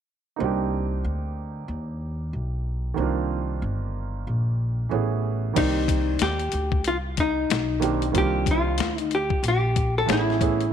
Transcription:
0.36 upright bass C2, grand piano A#3 C4 D#4
0.42 grand piano D4 G4
1.04 upright bass D2
1.68 upright bass D#2
2.33 upright bass B1
2.94 upright bass C2, grand piano D#3 A#3 C4
3.00 grand piano D4 F4
3.62 upright bass G1
4.27 upright bass A#1
4.89 upright bass A1, grand piano E3 A3 B3 C#4
4.93 grand piano G#4
5.53 upright bass C2, grand piano D#3 A#3 C4 G4 D5, kick, closed hi-hat, crash
5.58 hollow-body jazz guitar D#4
5.88 kick, closed hi-hat
6.19 upright bass D#2, hollow-body jazz guitar G4, snare, closed hi-hat
6.39 closed hi-hat
6.52 upright bass D2, closed hi-hat
6.72 kick
6.84 upright bass C2, hollow-body jazz guitar F4, closed hi-hat
7.17 hollow-body jazz guitar D#4, kick, closed hi-hat
7.50 upright bass B1, snare, closed hi-hat
7.80 grand piano D#3 A#3 C4 D4 G4, closed hi-hat
8.02 closed hi-hat
8.12 upright bass C2, grand piano D#3 A#3 C4 D4 F4, kick, closed hi-hat
8.18 hollow-body jazz guitar G4
8.46 kick, closed hi-hat
8.51 hollow-body jazz guitar F4
8.78 upright bass D2, snare, closed hi-hat
8.98 hollow-body jazz guitar D#4, closed hi-hat
9.11 hollow-body jazz guitar G4, closed hi-hat
9.30 muted upright bass stroke, kick
9.43 upright bass A#1, closed hi-hat
9.48 hollow-body jazz guitar G4
9.76 kick, closed hi-hat
9.98 hollow-body jazz guitar A4
10.06 upright bass A1, grand piano E3 A3 B3 C#4 G#4, closed hi-hat
10.10 hollow-body jazz guitar E4, snare
10.30 snare
10.38 grand piano E3 A3 B3 C#4 G#4, kick, closed hi-hat
10.60 closed hi-hat

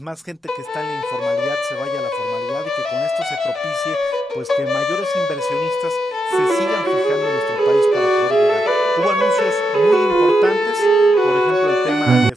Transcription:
0.48 violin B4
0.66 violin A4
1.03 violin B4
1.21 violin C#5
1.40 violin D5
1.76 violin C#5
2.13 violin B4
2.49 violin C#5
2.67 violin D5
2.85 violin E5
3.22 violin F#5
3.40 violin E5
3.58 violin D5
3.94 violin C#5
4.12 violin B4
4.30 violin A#4
4.49 violin C#5
4.67 violin D5
5.03 violin C#5
5.40 violin B4
6.13 violin A4
6.32 viola F#4
6.49 viola E4, violin C#5
6.68 violin D5
6.86 viola F#4, violin C#5
7.04 viola G#4
7.22 viola A4
7.58 viola G#4, violin B4
7.94 viola F#4, violin D5
8.30 viola G#4, violin E5
8.49 viola A4
8.66 viola B4, violin D5
9.02 violin C#5, viola C#5
9.21 viola B4
9.38 viola A4
9.74 viola G#4, violin B4
9.92 viola F#4
10.10 viola F4
10.28 viola G#4
10.45 viola A4, violin A4
10.81 viola G#4
11.16 viola F#4, violin B4
11.52 violin C#5
11.70 violin D5
11.88 viola D4, violin F#5
12.07 cello B2
12.24 cello A2, viola F#4

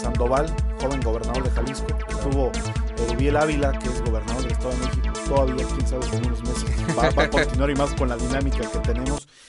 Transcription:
Already playing: synth drone A3 A4, ambient pad A4 E5 A5
0.04 analog synth bass A1, closed hi-hat
0.15 synth arpeggio sound A3, kick, closed hi-hat
0.26 synth arpeggio sound A3
0.37 analog synth bass G1, synth arpeggio sound A3, closed hi-hat
0.47 analog synth bass G1, closed hi-hat
0.58 kick, closed hi-hat
0.80 analog synth bass A1, synth arpeggio sound A#3, closed hi-hat
0.91 analog synth bass A1, synth arpeggio sound A4, closed hi-hat
1.02 synth arpeggio sound A#3, kick, closed hi-hat
1.24 analog synth bass A1, closed hi-hat
1.34 analog synth bass A1, synth arpeggio sound G3, closed hi-hat
1.45 kick, closed hi-hat
1.56 analog synth bass A1, synth arpeggio sound A#4, zap
1.67 synth arpeggio sound A3, closed hi-hat
1.78 analog synth bass A1, closed hi-hat
1.89 synth arpeggio sound A3, synth drone E4, kick, closed hi-hat
2.00 synth arpeggio sound A3
2.10 analog synth bass A1, synth arpeggio sound A3, open hi-hat
2.21 analog synth bass A1, closed hi-hat
2.32 kick, closed hi-hat
2.54 analog synth bass A1, synth arpeggio sound A#3, open hi-hat
2.65 analog synth bass A2, synth arpeggio sound A4, closed hi-hat
2.76 synth arpeggio sound A#3, kick, closed hi-hat
2.95 analog synth bass A1, ambient pad D6, open hi-hat
3.08 analog synth bass A1, synth arpeggio sound A3, closed hi-hat
3.19 kick, closed hi-hat
3.30 analog synth bass A2, synth arpeggio sound A3
3.41 synth arpeggio sound A4, open hi-hat
3.52 analog synth bass A1, closed hi-hat
3.63 synth arpeggio sound A3, kick, closed hi-hat
3.74 synth arpeggio sound A3
3.84 analog synth bass G1, synth arpeggio sound A3, open hi-hat
3.95 analog synth bass G1, closed hi-hat
4.06 kick, closed hi-hat
4.28 analog synth bass A1, synth arpeggio sound A#3, open hi-hat
4.39 analog synth bass A1, synth arpeggio sound A4, closed hi-hat
4.50 synth arpeggio sound A#3, kick, closed hi-hat
4.61 open hi-hat
4.71 analog synth bass A1, open hi-hat
4.82 analog synth bass A1, synth arpeggio sound A3, closed hi-hat
4.93 kick, closed hi-hat
5.04 analog synth bass A1, synth arpeggio sound A3
5.15 synth arpeggio sound A4, open hi-hat
5.26 analog synth bass A1, closed hi-hat
5.37 synth arpeggio sound A3, kick, closed hi-hat
5.48 synth arpeggio sound A3
5.58 analog synth bass A1, synth arpeggio sound A3, open hi-hat
5.69 analog synth bass A1, closed hi-hat
5.80 kick, closed hi-hat
6.02 analog synth bass A1, synth arpeggio sound A#3, open hi-hat
6.13 analog synth bass A2, synth arpeggio sound A4, closed hi-hat
6.24 synth arpeggio sound A#3, kick, closed hi-hat
6.45 analog synth bass A1, open hi-hat
6.56 analog synth bass A1, synth arpeggio sound A3, closed hi-hat
6.67 kick, closed hi-hat
6.78 analog synth bass A2, synth arpeggio sound A3
6.89 synth arpeggio sound A4, open hi-hat
7.00 analog synth bass A1, closed hi-hat
7.11 synth arpeggio sound A3, kick, closed hi-hat
7.21 synth arpeggio sound A3
7.32 analog synth bass G1, synth arpeggio sound A3, open hi-hat
7.43 analog synth bass G1, closed hi-hat
7.54 kick, closed hi-hat
7.76 analog synth bass A1, synth arpeggio sound A#3, open hi-hat
7.87 analog synth bass A1, synth arpeggio sound A4, closed hi-hat
7.97 synth arpeggio sound A#3, kick, closed hi-hat
8.08 open hi-hat
8.19 analog synth bass A1, open hi-hat
8.30 analog synth bass A1, synth arpeggio sound A#3, closed hi-hat
8.41 kick, closed hi-hat
8.52 analog synth bass A1, synth arpeggio sound A3
8.63 synth arpeggio sound A3, open hi-hat
8.74 analog synth bass A1, closed hi-hat
8.84 synth arpeggio sound A3, kick, closed hi-hat
8.95 synth arpeggio sound A3
9.06 analog synth bass A1, synth arpeggio sound A3, open hi-hat

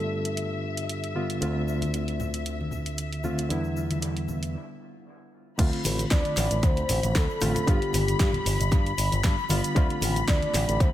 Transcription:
Already playing: picked electric bass G2, reed electric piano D3 G3 B3 F4, soft synth lead A4, string section E5
0.25 closed hi-hat
0.37 closed hi-hat
0.77 closed hi-hat
0.89 closed hi-hat
1.04 closed hi-hat
1.15 reed electric piano D3 G3 B3 F4
1.30 closed hi-hat
1.41 picked electric bass D2, reed electric piano D3 A3 C4 F4, closed hi-hat, shaker
1.68 shaker
1.81 closed hi-hat, high conga, shaker
1.93 closed hi-hat, shaker
2.08 closed hi-hat
2.20 muted conga, low conga, shaker
2.34 closed hi-hat, shaker
2.45 closed hi-hat, shaker
2.61 high conga
2.71 low conga, shaker
2.86 closed hi-hat, shaker
2.98 closed hi-hat, shaker
3.13 closed hi-hat
3.23 reed electric piano D3 A3 C4 F4, high conga, shaker
3.38 closed hi-hat, muted conga, shaker
3.49 picked electric bass E2, reed electric piano D3 G3 B3 E4, closed hi-hat, shaker
3.64 shaker
3.77 shaker
3.90 closed hi-hat, high conga, shaker
4.02 closed hi-hat, shaker
4.17 closed hi-hat
4.28 muted conga, low conga, shaker
4.43 closed hi-hat, shaker
5.58 picked electric bass D2, reed electric piano D3 A3 C4 F4, string section B5, kick, closed hi-hat, crash, shaker
5.73 closed hi-hat
5.84 picked electric bass A1, open hi-hat, high conga, shaker
5.85 shaker
5.98 closed hi-hat, shaker
6.00 shaker
6.11 picked electric bass D2, soft synth lead D5, kick, snare, closed hi-hat, shaker
6.25 closed hi-hat, high conga
6.36 picked electric bass A1, snare, open hi-hat, muted conga, shaker
6.50 picked electric bass A1, closed hi-hat, shaker
6.63 picked electric bass D2, soft synth lead C5, kick, closed hi-hat, high conga, shaker
6.76 closed hi-hat, shaker
6.89 picked electric bass A1, open hi-hat, low conga, shaker
7.03 picked electric bass A1, closed hi-hat, high conga, shaker
7.15 picked electric bass D2, soft synth lead A4, kick, snare, closed hi-hat, shaker
7.30 shaker
7.41 picked electric bass A1, reed electric piano D3 A3 C4 F4, cross-stick, open hi-hat, high conga, shaker
7.55 closed hi-hat, muted conga, low conga, shaker
7.66 picked electric bass G2, reed electric piano D3 G3 B3 F4, soft synth lead G4, kick, closed hi-hat, shaker
7.82 closed hi-hat
7.93 picked electric bass G1, open hi-hat, high conga, shaker
8.07 closed hi-hat, shaker
8.09 shaker
8.20 picked electric bass G2, kick, snare, closed hi-hat, shaker
8.33 closed hi-hat, high conga, low conga
8.45 picked electric bass G1, open hi-hat, muted conga, shaker
8.59 picked electric bass G1, closed hi-hat, low conga, shaker
8.61 shaker
8.71 picked electric bass G2, kick, closed hi-hat, high conga, shaker
8.86 closed hi-hat, shaker
8.98 picked electric bass G1, open hi-hat, shaker
9.11 picked electric bass G1, closed hi-hat, high conga, shaker
9.13 shaker
9.24 picked electric bass G2, kick, snare, closed hi-hat, shaker
9.38 shaker
9.49 picked electric bass G1, reed electric piano D3 G3 B3 F4, open hi-hat, high conga, shaker
9.64 closed hi-hat, shaker
9.75 picked electric bass D2, reed electric piano D3 A3 C4 F4, kick, closed hi-hat, shaker
9.90 closed hi-hat
10.01 picked electric bass A1, open hi-hat, high conga, shaker
10.16 closed hi-hat, shaker
10.28 picked electric bass D2, soft synth lead D5, kick, snare, closed hi-hat, shaker
10.42 closed hi-hat, high conga
10.53 picked electric bass A1, snare, open hi-hat, muted conga, shaker
10.68 picked electric bass A1, closed hi-hat, shaker
10.80 picked electric bass D2, soft synth lead C5, kick, closed hi-hat, high conga, shaker

